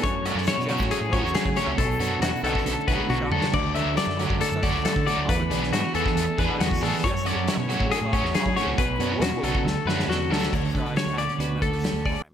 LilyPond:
<<
  \new Staff \with { instrumentName = "Clean electric guitar" } { \time 4/4 \key d \lydian \tempo 4 = 137 cis''8 d''8 cis''4 gis'8 cis''8 gis'8 cis''8 | a'4 fis'8 a'4 b'8 fis'8 a'8 | d''8 e''8 d''4 a'8 d''8 a'8 d''8 | b'4 fis'8 a'4 b'8 fis'8 a'8 |
cis''8 d''8 cis''4 gis'8 cis''8 gis'8 cis''8 | b'4 fis'8 a'4 b'8 fis'8 a'8 | cis''8 b'8 cis''8 d''8 b'8 a'4 d''8 | }
  \new Staff \with { instrumentName = "Overdriven electric guitar" } { \time 4/4 \key d \lydian r8 <fis a cis' fis'>8 r8 <fis a cis' fis'>8 r8 <fis a cis' fis'>8 r8 <fis a cis' fis'>8 | r8 <fis b d' fis'>8 r8 <fis b d' fis'>8 r8 <fis b d' fis'>8 r8 <fis b d' fis'>8 | r8 <fis a d' fis'>8 r8 <fis a d' fis'>8 r8 <fis a d' fis'>8 r8 <fis a d' fis'>8 | r8 <e b d' gis'>8 r8 <e b d' gis'>8 r8 <e b d' gis'>8 r8 <e b d' gis'>8 |
r8 <fis a cis' fis'>8 r8 <fis a cis' fis'>8 r8 <fis a cis' fis'>8 r8 <fis a cis' fis'>8 | r8 <fis b d' fis'>8 r8 <fis b d' fis'>8 r8 <fis a d' fis'>8 r8 <fis a d' fis'>8 | r1 | }
  \new Staff \with { instrumentName = "Clean electric guitar" } { \time 4/4 \key d \lydian << { r8 cis'8 e'8 cis'8 a8 cis'8 a8 cis'8 | r8 cis'8 e'8 cis'8 a8 cis'4. | r8 cis'8 a'8 cis'8 a8 cis'8 a8 cis'8 | r8 b8 d'16 e'16 b8 a8 b4. |
r8 cis'8 e'8 cis'8 a8 cis'4. | r8 cis'4. r8 cis'8 a'8 cis'8 | r8 a8 fis'8 cis'8 fis'8 a8 cis'8 gis'8 | } \\ { fis,4. fis4. cis4 | b,4. d4. b,8 cis8 | d,4. d4. a,4 | e,4. e4. d,8 e,8 |
fis,4. fis4. gis,8 a,8 | b,4 b,8 cis8 d,4. d8 | d,1 | } >> }
  \new Staff \with { instrumentName = "Fingered electric bass" } { \clef bass \time 4/4 \key d \lydian fis,8. fis,16 r16 b,8 a,16 r16 a,8 e,16 r16 fis16 r16 cis,16 | b,,8 fis,8 e,16 r16 b,,16 r16 b,,16 r16 b,,16 r16 b,,8 d,16 r16 | d,8. d,16 r16 fis,8 fis,16 r16 fis,8 cis,16 r16 d16 r16 d,16 | e,8 b,,8 gis,16 r16 e,16 r16 e,16 r16 e,16 r16 e,8 a,16 r16 |
fis,8. fis,16 r16 b,8 a,16 r16 a,8 e,16 r16 fis16 r16 cis,16 | b,,8 fis,8 e,16 r16 b,,16 r16 d,16 r16 fis,8 e,8 d,8 | d,8 d16 r16 d16 d,8 r16 d,4~ d,16 d,8 r16 | }
  \new DrumStaff \with { instrumentName = "Drums" } \drummode { \time 4/4 <hh bd>8 hh16 sn16 <hh sn>8 hh16 <bd sn>16 hh8 <hh bd>8 <hh sn>16 bd16 <hh sn>8 | <hh bd>8 hh8 <hh sn>8 hh16 bd16 hh8 <hh bd>8 tommh8 toml16 sn16 | <cymc bd>8 hh8 <hh sn>16 sn16 hh16 bd16 hh8 <hh bd>8 <hh sn>16 bd16 hh8 | <hh bd>8 hh16 sn16 <hh sn>8 hh16 <bd sn>16 hh8 <hh bd>8 <hh sn>16 bd16 <hho sn>8 |
<hh bd>8 hh8 <hh sn>8 hh16 bd16 hh8 <hh bd>16 sn16 <hh sn>16 bd16 <hh sn>8 | <hh bd>8 hh8 <hh sn>8 hh16 bd16 sn8 sn16 sn16 sn8 sn16 sn16 | <cymc bd>16 hh16 <hh bd>16 hh16 <hh sn>16 hh16 hh16 hh16 hh8 <hh bd>16 hh16 <hh sn>16 hh16 <hho bd>16 hh16 | }
>>